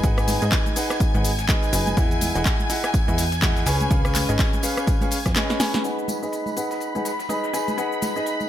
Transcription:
Already playing: G#5 G#6
0.03 G#1 D#4 G#4 B4 F#5, kick, closed hi-hat, tambourine, shaker
0.17 cross-stick, closed hi-hat, tambourine, shaker
0.28 snare, open hi-hat, tambourine, high conga, shaker
0.42 G#2 D#4 G#4 B4 D#5, closed hi-hat, tambourine, shaker
0.52 kick, snare, clap, closed hi-hat, tambourine, shaker
0.66 closed hi-hat, high conga, shaker
0.76 D#4 G#4 B4 F#5, closed hi-hat, open hi-hat, tambourine, shaker
0.90 cross-stick, snare, closed hi-hat, tambourine, shaker
1.00 kick, closed hi-hat, tambourine, shaker
1.14 G#1 D#4 G#4 B4 F#5, closed hi-hat, high conga, shaker
1.24 closed hi-hat, open hi-hat, tambourine, shaker
1.39 snare, closed hi-hat, tambourine, shaker
1.48 D#4 G#4 B4 D#5, kick, snare, clap, closed hi-hat, tambourine, high conga, shaker
1.62 closed hi-hat, tambourine, shaker
1.73 F#1 D#4 G#4 B4 G#5, closed hi-hat, open hi-hat, tambourine, shaker
1.87 closed hi-hat, tambourine, high conga, shaker
1.97 E2 E4 G#4 D#5 F#5, kick, closed hi-hat, tambourine, shaker
2.11 closed hi-hat, tambourine, shaker
2.21 closed hi-hat, open hi-hat, tambourine, high conga, shaker
2.35 E1 E4 G#4 D#5 F#5, closed hi-hat, tambourine, shaker
2.45 kick, snare, clap, closed hi-hat, tambourine, shaker
2.60 closed hi-hat, high conga, shaker
2.70 E4 G#4 D#5 F#5, closed hi-hat, open hi-hat, tambourine, shaker
2.84 cross-stick, snare, closed hi-hat, tambourine, shaker
2.94 kick, closed hi-hat, tambourine, shaker
3.07 E2 E4 G#4 D#5 F#5, closed hi-hat, high conga, shaker
3.18 snare, closed hi-hat, open hi-hat, tambourine, shaker
3.32 snare, closed hi-hat, tambourine, shaker
3.42 E4 G#4 D#5 F#5, kick, snare, clap, closed hi-hat, tambourine, high conga, shaker
3.56 snare, closed hi-hat, tambourine, shaker
3.66 C#2 C#4 G#4 B4 G#5, snare, closed hi-hat, open hi-hat, tambourine, shaker
3.80 closed hi-hat, tambourine, high conga, shaker
3.91 C#2 C#4 G#4 B4 F5, kick, closed hi-hat, tambourine, shaker
4.05 cross-stick, closed hi-hat, tambourine, shaker
4.15 snare, clap, open hi-hat, tambourine, high conga, shaker
4.29 G#1 C#4 G#4 B4 D#5, closed hi-hat, tambourine, shaker
4.39 kick, snare, clap, closed hi-hat, tambourine, shaker
4.53 closed hi-hat, tambourine, high conga, shaker
4.63 C#4 G#4 B4 F5, open hi-hat, tambourine, shaker
4.77 cross-stick, closed hi-hat, tambourine, shaker
4.87 kick, closed hi-hat, tambourine, shaker
5.01 C#4 G#4 B4 F5, closed hi-hat, tambourine, high conga, shaker
5.11 closed hi-hat, open hi-hat, tambourine, shaker
5.26 F2, kick, cross-stick, snare, closed hi-hat, tambourine, shaker
5.36 C#4 G#4 B4 D#5, snare, clap, closed hi-hat, tambourine, high conga, shaker
5.49 snare, closed hi-hat, tambourine, shaker
5.60 C#4 G#4 B4 G#5, snare, closed hi-hat, open hi-hat, tambourine, shaker
5.74 snare, closed hi-hat, tambourine, high conga, shaker
5.84 D#4 G#4 B4 F#5 B5 B6, closed hi-hat, tambourine, shaker
5.98 closed hi-hat, shaker
6.08 closed hi-hat, tambourine, high conga, shaker
6.23 D#4 G#4 B4 D#5, tambourine, shaker
6.33 closed hi-hat, tambourine, shaker
6.46 tambourine, high conga, shaker
6.57 D#4 G#4 B4 F#5, closed hi-hat, tambourine, shaker
6.71 snare, tambourine, shaker
6.80 closed hi-hat, tambourine, shaker
6.95 D#4 G#4 B4 F#5, tambourine, high conga, shaker
7.05 snare, closed hi-hat, tambourine, shaker
7.19 snare, tambourine, shaker
7.29 D#4 G#4 B4 D#5, closed hi-hat, tambourine, high conga, shaker
7.44 snare, shaker
7.54 D#4 G#4 B4 G#5, snare, closed hi-hat, tambourine, shaker
7.68 closed hi-hat, tambourine, high conga, shaker
7.78 D#4 G#4 B4 F#5, closed hi-hat, tambourine, shaker
7.92 shaker
8.02 snare, open hi-hat, tambourine, high conga, shaker
8.15 D#4 G#4 B4 D#5, tambourine, shaker
8.26 closed hi-hat, tambourine, shaker
8.40 tambourine, high conga, shaker

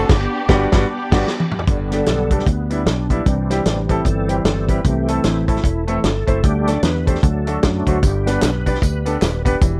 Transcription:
Already playing: F#5 D6
0.09 G1 B3 D4 G4 B5, kick, snare, crash
0.48 G1 G3 B3 D4 F#4 G4, kick, snare
0.72 G1 G3 B3 D4 F#4, kick, snare
0.88 B3 D4 G4
1.11 G1 G3 B3 D4 F#4, kick, snare, crash
1.28 snare
1.40 high tom
1.52 mid tom
1.59 floor tom
1.67 G1 G2 D3 G3 B3 D4 G4, kick, closed hi-hat
1.91 G3 B3 D4 G4 A4, snare, closed hi-hat
2.06 B1, snare, closed hi-hat
2.31 D3 G3 B3 D4 G4 A4, kick, closed hi-hat
2.39 snare
2.46 D2 B3, kick, closed hi-hat
2.70 G3 B3 D4 E4, closed hi-hat
2.86 B1 D4, snare, closed hi-hat
3.10 G3 B3 D4 E4, kick, closed hi-hat
3.25 C2 C3 E3 G3 C4 E4, kick, closed hi-hat
3.50 G3 C4 E4 G4, snare, closed hi-hat
3.65 A1, snare, closed hi-hat
3.89 G3 C4 E4 A4, kick, closed hi-hat
4.05 G1 A4, kick, closed hi-hat
4.28 G3 C4 E4 G4, closed hi-hat
4.45 G1 A4, snare, closed hi-hat
4.68 G3 C4 E4 G4 B4, kick, closed hi-hat
4.84 C2 C3 E3 A3 C4 G4 A4, kick, closed hi-hat
5.08 A3 C4 E4 A4, closed hi-hat
5.24 A1 E4, snare, closed hi-hat
5.48 A3 C4 E4 A4, kick, closed hi-hat
5.56 snare
5.64 E1, kick, closed hi-hat
5.88 E3 A3 C4 E4 A4, closed hi-hat
6.04 G1 A4, snare, closed hi-hat
6.27 F#1 A3 C4 E4 C5, kick, closed hi-hat
6.42 D2 D3 G3 A3 D4 G4, kick, closed hi-hat
6.67 A3 D4 G4 A4 D5, snare, closed hi-hat
6.83 E2 B4, snare, closed hi-hat
7.07 A3 D4 G4 A4 C5, kick, closed hi-hat
7.15 snare
7.23 D2 D3 F#3 A3 D4 F#4, kick, closed hi-hat
7.47 A3 D4 F#4 A4, closed hi-hat
7.63 F#2, kick, snare, closed hi-hat
7.87 D2 A3 D4 F#4 C5, kick, closed hi-hat
8.03 G1 G2 G3 B3 D4 G4, kick, closed hi-hat, tambourine
8.26 G3 B3 D4 G4 B4, snare, closed hi-hat, tambourine
8.42 B1, snare, clap, closed hi-hat, tambourine
8.66 B3 D4 G4 B4 D5, kick, closed hi-hat, tambourine
8.75 snare
8.82 D2 B4, kick, closed hi-hat, tambourine
9.05 B3 D4 G4 A4, closed hi-hat, tambourine
9.22 D#1, snare, clap, closed hi-hat, tambourine
9.45 B3 D4 G4 B4, kick, closed hi-hat, tambourine
9.61 E1 E3 E4, kick, closed hi-hat, tambourine

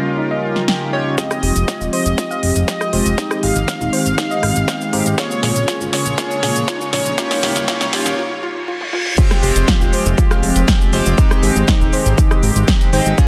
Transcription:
Already playing: C#3 G3 A#3 C#4 D#4 F4 G4 A#4
0.18 D#4
0.31 D#5
0.56 snare
0.68 C#4 D#4 G4 A#4 G5, snare
0.93 C#4 D#4 G4 C#5
1.18 F3 G#3 C4 F4 G4 D#5, kick, snare, closed hi-hat, riser, shaker
1.31 cross-stick, shaker
1.43 F1 G4, open hi-hat
1.56 F1, closed hi-hat, shaker
1.68 F4, kick, snare, closed hi-hat, shaker
1.81 D#1 F4, shaker
1.93 C5 D#5, open hi-hat
2.06 F1, closed hi-hat, shaker
2.18 F4, kick, snare, closed hi-hat, shaker
2.31 F5, shaker
2.43 F1, open hi-hat
2.56 F1, closed hi-hat, shaker
2.68 D#5 G5, kick, snare, closed hi-hat, shaker
2.81 cross-stick, shaker
2.93 F1 G#3 C4 F4 G4 C5, open hi-hat
3.06 F1, closed hi-hat, shaker
3.18 D#3 G#3 C4 D#4 G4, kick, snare, closed hi-hat, shaker
3.31 cross-stick, shaker
3.43 G#1 G4 F5, open hi-hat
3.56 G#1, closed hi-hat, shaker
3.68 D#4, kick, snare, closed hi-hat, shaker
3.81 D#1 D#4, shaker
3.93 C5, open hi-hat
4.06 G#1, closed hi-hat, shaker
4.18 D#4, kick, snare, closed hi-hat, shaker
4.31 D#5, shaker
4.43 G#1, cross-stick, open hi-hat
4.56 G#1, closed hi-hat, shaker
4.68 G5, kick, snare, closed hi-hat, shaker
4.81 shaker
4.93 G#1 G#3 C4 D#4 G4 C5, open hi-hat
5.06 G#1, closed hi-hat, shaker
5.18 C#3 A#3 C#4 F4 G#4 C#5, kick, snare, closed hi-hat, shaker
5.31 shaker
5.43 A#1 G#4, snare, open hi-hat
5.56 A#1, closed hi-hat, shaker
5.68 F4, kick, snare, closed hi-hat, shaker
5.81 G#1 F4, shaker
5.93 C#5, snare, open hi-hat
6.06 A#1, closed hi-hat, shaker
6.18 A#3 C#4 F4 G#4 C#5, kick, snare, closed hi-hat, shaker
6.31 shaker
6.43 A#1 G#4, snare, open hi-hat
6.56 A#1, closed hi-hat, shaker
6.68 F4, kick, snare, closed hi-hat, shaker
6.81 F4, shaker
6.93 A#1 C#5, snare, open hi-hat
7.06 A#1, closed hi-hat, shaker
7.18 C#3 G3 A#3 C#4 D#4 F4 G4 C#5, kick, snare, closed hi-hat, shaker
7.31 snare, open hi-hat, shaker
7.43 D#1 G4, snare, open hi-hat
7.56 D#1, snare, closed hi-hat, shaker
7.68 A#3 C#4 F4 G4 C#5, kick, snare, closed hi-hat, shaker
7.81 C#2, snare, shaker
7.93 G4, snare, open hi-hat
8.06 D#1, snare, closed hi-hat, shaker
8.18 F4, reverse cymbal
8.43 F4
8.68 F4
8.81 high tom
8.93 F4, mid tom
9.06 mid tom
9.18 F3 G#3 C4 F4 G4, kick, closed hi-hat, crash, shaker
9.31 cross-stick, snare, shaker
9.43 F1 G4, open hi-hat, shaker
9.56 F1, closed hi-hat, shaker
9.68 F4, kick, snare, closed hi-hat, shaker
9.81 D#1 F4, shaker
9.93 C5, open hi-hat, shaker
10.06 F1, closed hi-hat, shaker
10.18 F4, kick, closed hi-hat, shaker
10.31 F5, cross-stick, snare, shaker
10.43 F1, open hi-hat, shaker
10.56 F1, closed hi-hat, shaker
10.68 G5, kick, snare, closed hi-hat, shaker
10.81 shaker
10.93 F1 G#3 C4 F4 G4 C5, open hi-hat, shaker
11.06 F1, closed hi-hat, shaker
11.18 D#3 G#3 C4 D#4 G4, kick, closed hi-hat, shaker
11.31 cross-stick, shaker
11.43 G#1 G4, snare, open hi-hat, shaker
11.56 G#1, closed hi-hat, shaker
11.68 D#4, kick, snare, closed hi-hat, shaker
11.81 D#1 D#4, shaker
11.93 C5, open hi-hat, shaker
12.06 G#1, snare, closed hi-hat, shaker
12.18 D#4, kick, closed hi-hat, shaker
12.31 D#5, cross-stick, shaker
12.43 G#1, open hi-hat, shaker
12.56 G#1, closed hi-hat, shaker
12.68 G5, kick, snare, closed hi-hat, shaker
12.81 closed hi-hat, shaker
12.93 G#1 G#3 C4 D#4 G4 C5, open hi-hat, shaker
13.06 G#1, closed hi-hat, shaker
13.18 C#3 A#3 C#4 F4 G#4, kick, closed hi-hat, shaker

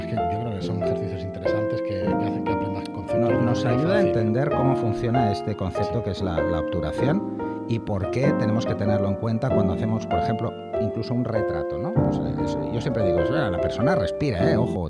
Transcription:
Already playing: F2 E3 A3 G4 E5
0.17 A4 F5
0.61 F3 C4 A4
0.81 G4 E5
1.45 E4 C5
2.02 G#2 D#3
2.06 F#3 A#3 D#4 A#4
2.11 C4 F5
2.47 D4 A#4
3.09 F4 D5
3.29 C3 G#3 C4 D#4 C5
3.34 G#4
3.69 F#4 D#5
3.89 F4 D5
4.49 C#3 A#3 G#4 D#5
4.56 D#4 F4
5.14 G#4 F5
5.75 G#4 D#5
6.17 A#3 C#4 D#4
6.37 D#4 C5
6.96 A2 G3 D#4 A#4
7.03 C4
7.07 D#4
7.39 D#4 A#4
8.03 F4 D#5
8.23 G#2 F#3 A#3 D#4 C5
8.28 C4
8.66 F#4 D#5
8.85 F#4 D5
9.49 G2 F3 A3 A#3 G4 E5
10.11 A4 F5
10.73 G4 E5
11.35 F4 C5
11.95 C2 G2 D3 G3 A#3 C4 D4 A#4
12.38 D4 A#4
12.89 C#5
12.99 F4 D5
13.18 E4 C5
13.58 G4 E5
13.81 G4 D5
14.40 F2 E3 G3 A3 G4 E5

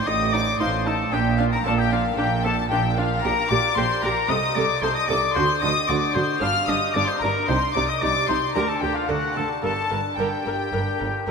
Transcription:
0.05 A1 A2 A3 D#4 D#5 D#6
0.33 D#4 D5 D6
0.59 A1 A2 C4 D#4 F4 C5 C6
0.85 D#4 A4 A5
1.11 A#1 A#2 D4 G4 G5
1.38 D4 F4 F5
1.52 A#4 A#5
1.65 A#1 A#2 A#3 D4 F4 A4 A5
1.78 G4 G5
1.91 D4 F4 F5
2.18 A#1 A#2 D4 G4 G5
2.44 D4 A4 A5
2.71 A#1 A#2 A#3 D4 F4 G4 G5
2.98 D4 F4 F5
3.24 A#1 A#2 G4 A#4 A#5
3.49 A#1 A#2 G4 D5 D6
3.77 A#1 A#2 D4 G4 C5 C6
4.03 A#1 A#2 G4 A#4 A#5
4.29 C2 C3 A4 D#5 D#6
4.55 C2 C3 A4 D5 D6
4.82 C2 C3 D#4 A4 C5 C6
4.95 D#5 D#6
5.08 C2 C3 A4 D5 D6
5.35 D2 D3 F#4 C5 C6
5.62 D2 D3 F#4 D#5 D#6
5.88 D2 D3 D4 F#4 D5 D6
6.13 D2 D3 F#4 C5 C6
6.41 G1 G2 D4 F5 F6
6.68 G1 G2 D4 D#5 D#6
6.94 G1 G2 D4 G4 D5 D6
7.07 C5 C6
7.19 G1 G2 D4 A#4 A#5
7.47 C2 C3 D#4 C5 C6
7.74 C2 C3 D#4 D5 D6
7.88 D#5 D#6
8.00 C2 C3 D#4 G4 D5 D6
8.28 C2 C3 D#4 C5 C6
8.54 D2 D3 A#3 D4 G4 A#4 A#5
8.68 A4 A5
8.81 D2 D3 G4 G5
8.94 F4 F5
9.08 D2 D3 A3 D4 F#4 A4 F#5
9.35 D2 D3 A4 A5
9.62 G1 G2 A4 A#4 A5
9.91 G1 G2 A#4
10.17 G1 G2 A#3 D4 G4 A#4 G5
10.45 G1 G2 A#4
10.72 G1 G2 A#3 A#4
11.00 G1 G2 A#4
11.27 G1 G2 A#3 A#4

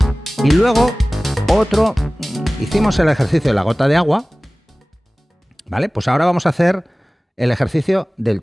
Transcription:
0.01 C#2 C#3 A3 B3 G#4, kick, closed hi-hat
0.26 open hi-hat
0.38 C#3 A3 B3 G#4, closed hi-hat
0.50 kick, snare, closed hi-hat
0.75 G#1 C#3 A3 B3 G#4, open hi-hat
0.88 cross-stick, closed hi-hat
1.00 kick, closed hi-hat
1.12 G#1, open hi-hat
1.24 C#2, open hi-hat
1.37 G#1, cross-stick, closed hi-hat
1.48 kick, snare, closed hi-hat
1.62 closed hi-hat
1.74 D2, open hi-hat
1.86 closed hi-hat
1.97 D2 D3 A3 C#4 F#4, kick, closed hi-hat
2.23 open hi-hat
2.35 D3 A3 C#4 F#4, closed hi-hat
2.47 kick, snare, closed hi-hat
2.71 D1 D3 A3 C#4 F#4, open hi-hat
2.84 cross-stick, closed hi-hat
2.95 A1 D3 A3 C#4 F#4, kick, closed hi-hat
3.09 closed hi-hat
3.21 D2, open hi-hat
3.33 closed hi-hat
3.45 kick, snare, closed hi-hat
3.58 closed hi-hat
3.70 D2, open hi-hat
3.82 closed hi-hat
3.94 D2 D3 A3 C#4 F#4, kick, closed hi-hat
4.19 open hi-hat
4.31 D3 A3 C#4 F#4, closed hi-hat
4.44 kick, snare, closed hi-hat
4.68 D1 D3 A3 C#4 F#4, open hi-hat
4.81 cross-stick, closed hi-hat
4.93 kick, closed hi-hat
5.06 A1, open hi-hat
5.17 D3 A3 C#4 F#4, open hi-hat
5.30 F#2, cross-stick, closed hi-hat
5.42 kick, snare, closed hi-hat
5.54 D3 A3 C#4 E4, closed hi-hat
5.67 F#2, open hi-hat
5.79 F#2, closed hi-hat

